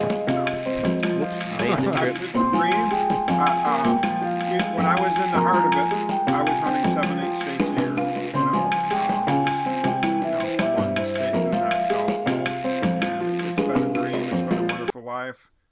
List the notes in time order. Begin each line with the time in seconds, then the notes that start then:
Already playing: F2 G#3 G#4 D#5
0.09 high conga, short guiro
0.28 C3 F4 F5, high conga, high timbale, short guiro
0.47 high conga, high timbale, long guiro, claves
0.66 C4 C5, high conga
0.84 F2, high conga, high timbale, low timbale, short guiro
1.03 F3 F4, high conga, high timbale, short guiro, claves
1.21 F3 F4, high conga, long guiro
1.41 high conga, high timbale
1.59 G#3 G#4, high conga, high timbale, short guiro, claves
1.78 C3, high conga, short guiro
1.97 F4 F5, high conga, high timbale, long guiro, claves
2.16 high conga, high timbale
2.34 A#2 C4 C5 C6, high conga, low timbale, short guiro
2.53 F3 F4 G#5, high conga, short guiro
2.72 high conga, high timbale, long guiro, claves
2.91 G#3 G#4 G5, high conga, high timbale
3.10 high conga, short guiro
3.28 F2 F4 F5 G#5, high conga, high timbale, short guiro
3.47 high conga, high timbale, long guiro, claves
3.66 A#3 A#4, high conga
3.84 A#2 G5, high conga, high timbale, low timbale, short guiro
4.03 F3 F4, high conga, high timbale, short guiro, claves
4.22 F3 F4 F5, high conga, long guiro
4.41 high conga, high timbale
4.59 G#3 G#4, high conga, high timbale, short guiro, claves
4.78 F2 G5, high conga, short guiro
4.97 F4 F5 G#5, high conga, high timbale, long guiro, claves
5.16 high conga, high timbale
5.34 F2 A#3 A#4 A#5, high conga, low timbale, short guiro
5.53 F3 F4, high conga, short guiro
5.72 G#5, high conga, high timbale, long guiro, claves
5.91 G#3 G#4, high conga, high timbale
6.09 G5, high conga, short guiro
6.28 C3 F4 F5, high conga, high timbale, short guiro
6.47 G#5, high conga, high timbale, long guiro, claves
6.65 C4 C5 G5, high conga
6.84 F2, high conga, high timbale, low timbale, short guiro
7.03 F3 F4, high conga, high timbale, short guiro, claves
7.22 F3 F4, high conga, long guiro
7.41 high conga, high timbale
7.59 G#3 G#4, high conga, high timbale, short guiro, claves
7.77 C3, high conga, high timbale, short guiro
7.97 F4 F5, high conga, high timbale, long guiro, claves
8.16 high conga, low timbale
8.34 C#3 C4 C5 C6, high conga, short guiro
8.53 F3 F4 G#5, high conga, low timbale, short guiro
8.72 high conga, high timbale, long guiro, claves
8.90 G#3 G#4 G5, high conga, high timbale
9.09 high conga, short guiro
9.28 C#3 F4 F5 G#5, high conga, high timbale, short guiro
9.47 high conga, high timbale, long guiro, claves
9.65 C4 C5, high conga
9.84 C3 G5, high conga, high timbale, low timbale, short guiro
10.03 E3 E4, high conga, high timbale, short guiro, claves
10.22 E3 E4 E5, high conga, long guiro
10.40 C5, high conga, high timbale
10.59 G3 G4 E5, high conga, high timbale, short guiro, claves
10.77 G2, high conga, short guiro
10.96 E4 C5 E5, high conga, high timbale, long guiro, claves
11.15 E5, high conga, high timbale
11.33 F2 A#3 A#4, high conga, low timbale, short guiro
11.52 F3 F4 F5, high conga, short guiro
11.71 high conga, high timbale, long guiro, claves
11.90 G#3 G#4, high conga, high timbale
12.08 high conga, short guiro
12.27 C3 F4 F5, high conga, high timbale, short guiro
12.46 high conga, high timbale, long guiro, claves
12.64 C4 C5, high conga
12.83 F2, high conga, high timbale, short guiro
13.02 F3 F4, high conga, high timbale, short guiro, claves
13.20 F3 F4, high conga, long guiro
13.39 high conga, high timbale
13.58 G#3 G#4, high conga, high timbale, short guiro, claves
13.76 C3, high conga, high timbale, short guiro
13.95 F4 F5, high conga, high timbale, long guiro, claves
14.13 high conga, low timbale
14.32 F2 C4 C5, high conga, short guiro
14.50 F3 F4, high conga, low timbale, short guiro
14.69 high conga, high timbale, claves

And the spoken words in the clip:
like, you know, Whoops. Made the I've, trip. I've lived the dream. uh, um, it, when I was in the heart of it, I was hunting seven, eight states a year. You That's know, awesome. um, just you know, from one state to the next all fall, and it's been a dream. It's been a wonderful life.